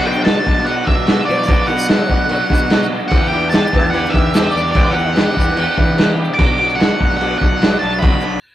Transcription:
Already playing: B2
0.06 B2 F#3 B3 D4 F#4 G5
0.24 B2 F#3 B3 D4 F#4 A5, snare, crash
0.47 B2 F#3 B3 D4 F#4, kick
0.57 snare
0.66 B2 F#3 B3 D4 F#4 F#5, crash
0.86 B2 F#3 B3 D4 F#4 E5, kick
1.07 B2 F#3 B3 D4 F#4, snare, crash
1.25 B2 F#3 B3 D4 F#4 D5
1.46 B2 F#3 B3 D4 F#4 D5, kick, crash
1.67 B2 F#3 B3 D4 F#4 F#5
1.88 B2 F#3 B3 D4 F#4, snare, crash
2.09 B2 F#3 B3 D4 F#4, kick
2.29 B2 F#3 B3 D4 F#4, crash
2.49 B2 F#3 B3 D4 F#4, kick, snare
2.70 B2 F#3 B3 D4 F#4, snare, crash
2.90 B2 F#3 B3 D4 F#4
3.08 E2 E3 F#5, kick, crash
3.12 B3 D4 G4
3.28 E3 B3 G5
3.33 D4 G4
3.50 E3 B3 D4 G4 A5, crash
3.54 snare
3.73 E2 E3 B3 D4 G4, kick
3.90 E3 F#5, crash
3.94 B3 D4 G4
4.10 E5
4.14 E2 E3 B3 D4 G4, kick
4.34 E3 B3 D4 G4, snare, crash
4.51 E2 D5
4.56 E3 B3 D4 G4
4.71 E3 D5, kick, crash
4.76 E2 B3 D4 G4
4.91 F#5
4.96 E3 B3 D4 G4
5.16 E3 B3 D4 G4, snare, crash
5.36 E2 E3 B3 D4 G4, kick
5.49 snare
5.57 E2 E3 B3 D4 G4, crash
5.77 E3 B3 D4 G4, kick
5.97 E3 B3 D4 G4, snare, crash
6.18 E3 B3 D4 G4
6.34 D6
6.39 B1 B2 F#3 B3 D4 F#4, kick, crash
6.59 B2 F#3 B3 D4 F#4
6.75 B2 F#3 B3 D4 F#5
6.80 F#4, snare, crash
6.99 B1 B2 F#3 B3 D4 F#4, kick
7.13 snare
7.17 B2 F#3 B3 F#5, crash
7.21 D4 F#4
7.38 B1 B2 F#3 B3 D4 F#4 F#5, kick
7.61 B2 F#3 B3 D4 F#4, snare, crash
7.79 B1 B2 F#3 B3 D4 A5
7.84 F#4
7.99 B5, kick, crash
8.03 B1 B2 F#3 B3 D4 F#4
8.23 B2 F#3 B3 D4 F#4

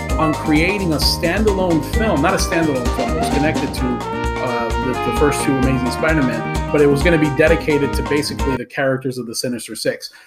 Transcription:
Already playing: D#4
0.08 G#1 C4 G#4 C5 D#5, kick, closed hi-hat, maracas
0.21 D#4 E5
0.33 cross-stick, closed hi-hat, low agogo, maracas
0.44 D#2 G5, closed hi-hat, high conga
0.55 muted clean electric guitar stroke, kick, closed hi-hat, low conga, maracas
0.69 cross-stick, low agogo
0.78 D#2, closed hi-hat, high conga, low conga, maracas
0.92 closed hi-hat
1.01 kick, cross-stick, closed hi-hat, low agogo, maracas
1.24 G#1 D#4, closed hi-hat, high conga, maracas
1.37 C4, kick, closed hi-hat
1.47 D#4, kick, cross-stick, closed hi-hat, low agogo, maracas
1.60 G#1, high conga
1.70 C4, cross-stick, closed hi-hat, low conga, low agogo, maracas
1.83 closed hi-hat
1.93 D#2 A#3 G4 A#4, kick, closed hi-hat, maracas
2.05 D#4 C5
2.16 muted clean electric guitar stroke, closed hi-hat, low conga, low agogo, maracas
2.29 A#1 C#5, closed hi-hat, high conga
2.39 D5, kick, closed hi-hat, low conga, maracas
2.52 F4, cross-stick, low agogo
2.61 A#1 A#4, closed hi-hat, low conga, maracas
2.75 D#5, closed hi-hat
2.85 D5, kick, snare, low agogo, maracas
2.98 F5, snare
3.08 D#2 D#4 D#5, kick, high conga, maracas
3.20 A#3 F5, snare, high conga
3.31 D4 G5, kick, snare, high conga, low agogo, maracas
3.44 C2, mid tom, high conga
3.54 C4, snare, low conga, low agogo, maracas
3.67 floor tom, low conga
3.77 A#1 D4 G#4, kick, maracas
3.91 D4
4.00 A#4, cross-stick, closed hi-hat, low agogo, maracas
4.13 A#2 D4, high conga, maracas
4.24 kick, maracas
4.36 A#4, cross-stick, low agogo, maracas
4.47 A#4, closed hi-hat, maracas
4.59 A#2, high conga
4.69 A#4, kick, cross-stick, high conga, low agogo, maracas
4.82 G1 D4, low conga
4.94 D4 F4 G#4, closed hi-hat, maracas
5.05 A#3 A#4, high conga
5.16 D4, kick, cross-stick, low agogo, maracas
5.29 A#1 F4
5.38 A#3 A#4, cross-stick, closed hi-hat, low conga, low agogo, maracas
5.43 G4
5.62 D#2 A#3 G4, kick, maracas
5.67 F4
5.75 D#4 A#4
5.85 D#4, cross-stick, closed hi-hat, low agogo, maracas
5.98 D#3 G4, high conga, maracas
6.09 A#4, kick, maracas
6.13 D#4
6.21 D#4, cross-stick, low agogo, maracas
6.31 D#4, closed hi-hat, low conga, maracas
6.37 G4
6.44 D#3 A#4, high conga
6.55 D#4, kick, cross-stick, high conga, low agogo, maracas
6.67 C2 G4, low conga
6.78 D#4 F4, closed hi-hat, maracas
6.90 A#3, high conga
7.01 D4 G4, kick, cross-stick, low agogo, maracas
7.13 A#1 A#4
7.23 C4, closed hi-hat, low conga, low agogo, maracas
7.37 G4
7.47 G#1 G#3 D#4 G#4, kick, maracas
7.60 C4
7.70 A#4, cross-stick, closed hi-hat, low agogo, maracas
7.83 G#2 D#4, high conga, maracas
7.93 kick, maracas
8.05 C5, cross-stick, low agogo, maracas
8.17 closed hi-hat, low conga, maracas
8.29 G#2, high conga
8.39 A#4 C5, kick, cross-stick, high conga, low agogo, maracas
8.51 F1 D#4, low conga

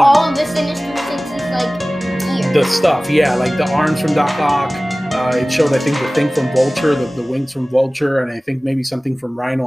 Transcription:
0.15 A#1 F3 A#3 C#4 F4 C#5 D#5, kick, closed hi-hat
0.35 A#3, closed hi-hat
0.46 A#1 D#5, kick
0.56 D#5, cross-stick, closed hi-hat
0.77 C#4 F5, closed hi-hat
0.97 C#5, clap, closed hi-hat
1.08 C#5, cross-stick
1.18 A#1 F4, kick, closed hi-hat
1.29 D#5
1.39 A#1 F3, kick, closed hi-hat
1.60 D#5, closed hi-hat
1.80 F#1 F#3 A#4 C#5, kick, closed hi-hat
2.01 F#2 A#3, closed hi-hat
2.11 F#1, kick
2.22 cross-stick, closed hi-hat
2.42 C#4 C5, closed hi-hat
2.63 A#4, clap, closed hi-hat
2.73 cross-stick
2.84 F#1 F4 C#5, kick, closed hi-hat
3.04 F#3, closed hi-hat
3.15 C#2
3.25 open hi-hat
3.46 D#1 D#3 F#3 A#3 F#4 C#5 F5, kick, closed hi-hat
3.67 A#3, closed hi-hat
3.77 D#1 D#5, kick
3.87 D#5, cross-stick, closed hi-hat
4.08 D#4 F5, closed hi-hat
4.29 D#5, clap, closed hi-hat
4.39 D#5, cross-stick
4.49 D#1 F#4, kick, closed hi-hat
4.59 F5
4.70 D#1 F#3, kick, closed hi-hat
4.91 F5, closed hi-hat
5.01 F#1
5.11 F1 F3 A3 D#4 A4 D#5, kick, closed hi-hat
5.32 C4, closed hi-hat
5.42 F1, kick
5.53 closed hi-hat
5.60 closed hi-hat
5.67 closed hi-hat
5.73 D#4 C#5, closed hi-hat
5.80 closed hi-hat
5.87 closed hi-hat
5.94 C5, clap, closed hi-hat
6.04 cross-stick, clap
6.14 F4 C5 D#5, closed hi-hat
6.35 A3, closed hi-hat
6.56 open hi-hat
6.76 A#1 F3 A#3 C#4 F4 C#5, kick, crash

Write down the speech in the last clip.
all of the Sinister Six is like gear. the stuff, yeah, like the arms from Doc Ock. Uh, it showed, I think, the thing from Vulture, the, the wings from Vulture, and I think maybe something from Rhino.